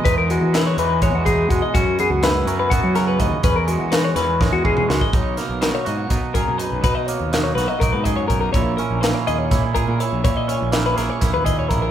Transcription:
<<
  \new Staff \with { instrumentName = "Clean electric guitar" } { \time 7/8 \key e \lydian \tempo 4 = 124 b'16 ais'16 fis'8 b'16 cis''16 b'8 cis''16 fis'16 gis'8 fis'16 dis''16 | fis'8 gis'16 fis'16 b'8 ais'16 b'16 fis'8 ais'16 b'16 dis''8 | b'16 ais'16 fis'8 b'16 cis''16 b'8 cis''16 fis'16 gis'8 fis'16 dis''16 | cis''8 ais'8 b'16 cis''16 dis''16 cis''8 r16 ais'8 b'8 |
b'16 dis''16 cis''8 b'16 cis''16 b'16 dis''16 ais'16 b'16 dis''16 cis''16 ais'16 ais'16 | cis''8 ais'8 b'16 cis''16 dis''16 cis''8 r16 ais'8 cis''8 | cis''16 dis''16 cis''8 ais'16 b'16 ais'16 cis''16 ais'16 b'16 dis''16 cis''16 ais'16 ais'16 | }
  \new Staff \with { instrumentName = "Clean electric guitar" } { \time 7/8 \key e \lydian << { <gis dis'>8 gis8 e'16 fis'16 dis'8 gis8 dis'8 gis8 | cis'8 b8 e'8 cis'8 b8 cis'8 b8 | cis'8 gis8 fis'8 cis'8 gis8 cis'8 gis8 | dis'8 ais8 dis'8 fis'8 dis'8 gis'8 dis'8 |
dis'8 ais8 dis'8 fis'8 dis'8 gis'8 dis'8 | e'8 cis'8 e'8 gis'8 e'8 gis'8 e'8 | e'8 cis'8 e'8 gis'8 e'8 gis'8 e'8 | } \\ { <e, e>4. e4 b,4 | fis,4. fis4 cis4 | e,4. e4 b,4 | b,4 fis4. fis,4 |
b,4 fis4. fis,4 | ais,4 ais4. ais,4 | ais,4 ais4. ais,4 | } >> }
  \new Staff \with { instrumentName = "Fingered electric bass" } { \clef bass \time 7/8 \key e \lydian e,8. e8. e,8. e,8. e,16 r16 | fis,8 r16 cis,8. fis,8. fis8. dis,16 r16 | e,8. e8. e,8. e,8. cis,16 r16 | b,,8 r16 b,,8 r16 gis,8 b,8 r16 b,16 r16 b,,16 |
b,8. dis,8. b,,16 r16 b,,16 gis,8. b,,8 | ais,,8 r16 ais,,8 r16 dis,8 ais,8 r16 ais,16 r16 ais,,16 | ais,8. ais,,8. ais,,16 r16 ais,,16 dis,8. ais,,8 | }
  \new DrumStaff \with { instrumentName = "Drums" } \drummode { \time 7/8 <hh bd>8 hh8 <hh sn>8 hh8 <hh bd>8 <hh bd>8 <hh bd>8 | <hh bd>8 hh8 <hh sn>8 hh8 <hh bd>8 <hh sn>8 <hh bd>8 | <hh bd>8 hh8 <hh sn>8 <hh sn>8 <bd sn>8 bd16 toml16 sn16 bd16 | <hh bd>8 <hh sn>8 <hh sn>8 hh8 <hh bd>8 <hh bd>8 hh8 |
<hh bd>8 hh8 <hh sn>8 <hh sn>8 <hh bd>8 <hh bd>8 <hh bd>8 | <hh bd>8 hh8 <hh sn>8 hh8 <hh bd sn>8 <hh bd>8 hh8 | <hh bd>8 hh8 <hh sn>8 <hh sn>8 <hh bd sn>8 <hh bd>8 <hh bd>8 | }
>>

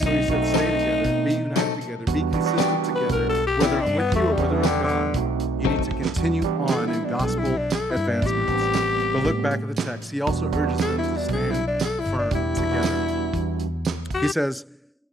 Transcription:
<<
  \new Staff \with { instrumentName = "Tenor saxophone" } { \time 4/4 \key e \minor \tempo 4 = 117 dis'8 dis'2. r8 | r4 \tuplet 3/2 { r4 b'8 ais'8 a'8 g'8 e'8 d'8 b8 } | \tuplet 3/2 { a8 g8 e8 d8 d4 } r2 | r4 \tuplet 3/2 { a'8 e'8 d'8 a'8 e'8 d'8 a'8 e'8 d'8 } |
g'2. r4 | r4 \tuplet 3/2 { a'8 e'8 d'8 a'8 e'8 d'8 a'8 e'8 d'8 } | e'2. r8 g'8 | }
  \new Staff \with { instrumentName = "Clean electric guitar" } { \time 4/4 \key e \minor r4 <fis c' dis' a'>8 r4. <fis c' dis' a'>8 r8 | r4 <b d' g'>8 r4. <b d' g'>8 r8 | r4 <b d' g'>8 r4. <fis c' dis' a'>8 r8 | r1 |
r1 | r1 | r1 | }
  \new Staff \with { instrumentName = "Tine electric piano" } { \time 4/4 \key e \minor <a c' dis' fis'>8 <a c' dis' fis'>16 <a c' dis' a'>4.~ <a c' dis' a'>16 r4. | <g b d' fis'>8 <g b d' fis'>16 <g b d' fis'>4.~ <g b d' fis'>16 r4. | <g b d' fis'>8 <g b d' fis'>16 <g b d' a'>4~ <g b d' a'>16 <a c' dis' fis'>4.~ <a c' dis' fis'>16 r16 | <g b d' fis'>8 <g b d' g'>16 <g b d' e'>4.~ <g b d' e'>16 r4. |
<g b c' e'>8 <g b c' d'>16 <g b c' g'>4.~ <g b c' g'>16 r4. | <g b d' fis'>8 <g b d' fis'>16 <g b d' fis'>4.~ <g b d' fis'>16 r4. | <g b d' g'>8 <g b d' fis'>16 <g b d' fis'>4.~ <g b d' fis'>16 r4. | }
  \new Staff \with { instrumentName = "Fingered electric bass" } { \clef bass \time 4/4 \key e \minor b,,8 b,,4. b,2 | e,8 e4. b,,4. g,8 | e,8 e,4. b,,2 | e,8 e4. b,,4. g,8 |
a,,8 a,,4. a,2 | e,,8 e,4. b,,4. g,,8 | e,,8 e,,4. e,2 | }
  \new DrumStaff \with { instrumentName = "Drums" } \drummode { \time 4/4 <hh bd>8 <hh bd>8 <hh sn tamb>8 hh8 <hh bd>8 hh8 <hh sn tamb>8 hh8 | <hh bd>8 <hh bd>8 <hh sn tamb>8 hh8 <hh bd>8 hh8 <hh sn tamb>8 hh8 | <hh bd>8 <hh bd>8 <hh sn tamb>8 hh8 <hh bd>8 hh8 bd16 bd16 bd16 sn16 | <hh bd>8 <hh bd>8 <hh sn tamb>8 hh8 <hh bd>8 hh8 <hh sn tamb>8 hh8 |
<hh bd>8 <hh bd>8 <hh sn tamb>8 hh8 <hh bd>8 hh8 <hh sn tamb>8 hh8 | <hh bd>8 <hh bd>8 <hh sn tamb>8 hh8 <hh bd>8 hh8 <hh sn tamb>8 hh8 | <hh bd>8 <hh bd>8 <hh sn tamb>8 hh8 <hh bd>8 hh8 <hh sn tamb>8 <hh bd>8 | }
>>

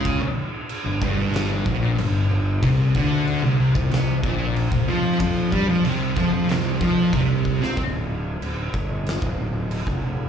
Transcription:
<<
  \new Staff \with { instrumentName = "Distorted electric guitar" } { \clef bass \time 4/4 \key d \minor \tempo 4 = 93 des16 r4 g,16 g,4 bes,8 g,8 g,8 | c8 d8. c16 c16 c16 c8 bes,8. c16 f8 | f8 g16 f16 c8 f16 f16 c8 f8 c8. c'16 | r1 | }
  \new Staff \with { instrumentName = "Distorted electric guitar" } { \clef bass \time 4/4 \key d \minor des16 r4 g,16 g,4 bes,8 g,8 g,8 | c8 d8. c16 c16 c16 c8 bes,8. c16 f8 | f8 g16 f16 c8 f16 f16 c8 f8 c8. c'16 | r1 | }
  \new Staff \with { instrumentName = "Fingered electric bass" } { \clef bass \time 4/4 \key d \minor des,16 r4 g,,16 g,,4 bes,,8 g,,8 g,,8 | c,8 d,8. c,16 c,16 c,16 c,8 bes,,8. c,16 f,8 | f,8 g,16 f,16 c,8 f,16 f,16 c,8 f,8 c,8. c16 | d,,4 d,,8 g,,8. d,,4 f,,8. | }
  \new DrumStaff \with { instrumentName = "Drums" } \drummode { \time 4/4 <cymc bd>4 cymc8 bd8 <cymc sn>8 bd8 cymc4 | <cymc bd>8 bd8 cymc8. bd16 <cymc sn>8 bd8 cymc16 bd8. | <cymc bd>8 bd8 cymc8 bd8 <cymc sn>8 bd8 <cymc bd>8 bd16 sn16 | <cymc bd>4 cymc8 bd8 <cymc sn>16 bd8. cymc16 bd8. | }
>>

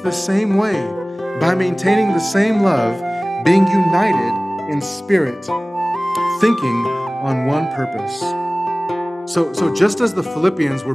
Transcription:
<<
  \new Staff \with { instrumentName = "Flute" } { \time 12/8 \key f \lydian \tempo 4. = 88 r2 b'8 c''4 r8 g''4 e''8 f''8~ | f''8 f''8 g''8 a''2. r4. | b''8 a''8 c'''4 d'''8 c'''4 g''8 e''8 g''8 f''8 g''8 | a''2 r1 | }
  \new Staff \with { instrumentName = "Kora" } { \time 12/8 \key f \lydian d''8 r8 g'8 f'4 g'8 c'4 a'4. g'8~ | g'8 r8 g'8 f'4 g'8 g'4 e''4. d''8~ | d''8 r8 g'8 f'4 g'8 c'4 a'4. g'8~ | g'8 r8 g'8 f'4 g'8 g'4 e''4. d''8 | }
  \new Staff \with { instrumentName = "Kora" } { \clef bass \time 12/8 \key f \lydian f4 r8 f4 r8 c4 r8 e'4 r8 | f4 r8 f4 r8 g,4 r8 b4 r8 | f4 r8 f4 r8 c4 r8 e'4 r8 | f4 r8 f4 r8 g,4 r8 b4 r8 | }
>>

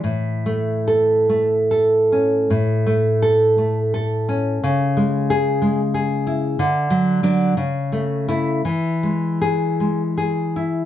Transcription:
\new Staff \with { instrumentName = "Nylon-string guitar" } { \time 6/8 \key a \major \tempo 4. = 56 << { r4 a'4 r4 | r4 a'4 r4 | r4 gis'4 r4 | r4 d'8 r4 e'8 |
r4 gis'4 r4 | } \\ { a,8 a4 a8 a'8 cis'8 | a,8 a4 a8 a'8 cis'8 | cis8 gis4 gis8 gis'8 e'8 | d8 fis8 fis8 cis8 a8 a8 |
e8 gis4 gis8 gis'8 e'8 | } >> }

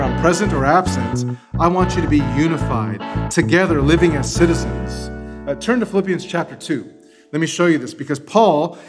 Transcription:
<<
  \new Staff \with { instrumentName = "Clean electric guitar" } { \time 4/4 \key b \minor \tempo 4 = 111 <fis b d' a'>16 r16 <fis b d' b'>16 <fis b d' a'>16 r8 <fis b d' a'>16 <fis b d' a'>16 r4 r16 <fis b d' a'>16 <fis b d' a'>16 r16 | <a cis' e' a'>16 r16 <a cis' e' b'>16 <a cis' e' a'>16 r8 <a cis' e' a'>16 <a cis' e' a'>16 r4 r16 <a cis' e' a'>16 <a cis' e' a'>16 r16 | <a d' fis' b'>1~ | <a d' fis' b'>1 | }
  \new Staff \with { instrumentName = "Fingered electric bass" } { \clef bass \time 4/4 \key b \minor b,,8 r16 b,,8 r16 fis,8 b,8 r16 b,,16 r16 b,,16 g,,16 gis,,16 | a,,8 r16 a,,16 a,8 r16 a,,16 r16 a,16 r16 a,,16 cis,8 ais,,8 | b,,1~ | b,,1 | }
>>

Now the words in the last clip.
I'm present or absent, I want you to be unified, together, living as citizens. Uh, turn to Philippians chapter 2. Let me show you this because Paul,